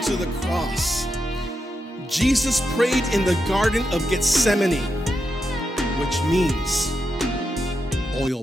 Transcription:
Already playing: analog synth pad A#3 D#4 F4
0.07 analog synth bass D#1, snare, closed hi-hat
0.42 analog synth bass D#2, lead electric guitar G4, closed hi-hat
0.60 analog synth bass D#1
0.78 analog synth bass D#1, lead electric guitar F4, kick, closed hi-hat
1.14 analog synth bass D#1, closed hi-hat
2.21 analog synth bass F1, fm electric piano F3 C4 D#4 G#4, analog synth pad F3 C4 D#4 G#4 G5, lead electric guitar C5, kick, closed hi-hat, crash
2.57 analog synth bass F1, open hi-hat
2.74 fm electric piano F3 C4 D#4 G#4
2.92 analog synth bass F1, lead electric guitar A#4, snare, clap, closed hi-hat
3.28 analog synth bass F2, open hi-hat
3.46 analog synth bass F1, fm electric piano F3 C4 D#4 G#4
3.64 analog synth bass F1, lead electric guitar G#4, kick, closed hi-hat
3.99 analog synth bass F1, fm electric piano F3 C4 D#4 G#4, open hi-hat
4.35 analog synth bass F1, lead electric guitar F4, snare, clap, closed hi-hat
4.53 fm electric piano F3 C4 D#4 G#4
4.71 analog synth bass F1, open hi-hat
5.07 analog synth bass F1, fm electric piano F3 C4 D#4 G#4, analog synth pad F4, lead electric guitar C5, kick, closed hi-hat
5.42 analog synth bass F1, open hi-hat
5.57 fm electric piano F3 C4 D#4 G#4, lead electric guitar A#4
5.78 analog synth bass F1, lead electric guitar A#4, snare, clap, closed hi-hat
6.14 analog synth bass F2, open hi-hat
6.31 analog synth bass F1, fm electric piano F3 C4 D#4 G#4
6.49 analog synth bass F1, lead electric guitar G#4, kick, closed hi-hat
6.85 analog synth bass F1, fm electric piano F3 C4 D#4 G#4, open hi-hat
7.21 analog synth bass F1, lead electric guitar F4, snare, clap, closed hi-hat
7.39 fm electric piano F3 C4 D#4 G#4
7.57 analog synth bass F1, open hi-hat
7.92 analog synth bass G1, fm electric piano F3 A#3 D4 G4, analog synth pad A#3 G5, lead electric guitar C5, kick, closed hi-hat

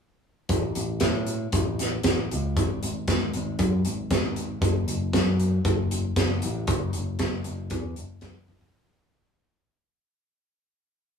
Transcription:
0.49 picked electric bass A1, kick, closed hi-hat
0.75 picked electric bass A1, closed hi-hat
1.00 picked electric bass A2, kick, snare, closed hi-hat
1.26 closed hi-hat
1.52 picked electric bass A1, kick, closed hi-hat
1.79 snare, closed hi-hat
2.03 picked electric bass A1, kick, snare, closed hi-hat
2.31 picked electric bass C#2, closed hi-hat
2.56 picked electric bass G#1, kick, closed hi-hat
2.83 picked electric bass G#1, closed hi-hat
3.08 picked electric bass G#1, kick, snare, closed hi-hat
3.33 picked electric bass G#1, closed hi-hat
3.59 picked electric bass F#2, kick, closed hi-hat
3.85 picked electric bass G#1, closed hi-hat
4.11 picked electric bass G#1, kick, snare, closed hi-hat
4.36 closed hi-hat
4.61 picked electric bass F#1, kick, closed hi-hat
4.87 picked electric bass F#1, closed hi-hat
5.13 picked electric bass F#2, kick, snare, closed hi-hat
5.40 closed hi-hat
5.65 picked electric bass F#1, kick, closed hi-hat
5.91 closed hi-hat
6.16 picked electric bass F#1, kick, snare, closed hi-hat
6.42 picked electric bass A1, closed hi-hat
6.67 picked electric bass F#1, kick, closed hi-hat
6.93 picked electric bass F#1, closed hi-hat
7.19 picked electric bass F#1, kick, snare, closed hi-hat
7.44 picked electric bass F#1, closed hi-hat
7.70 picked electric bass E2, kick, closed hi-hat
7.96 picked electric bass F#1, closed hi-hat
8.21 picked electric bass F#1, kick, snare, closed hi-hat
8.48 kick
8.61 kick

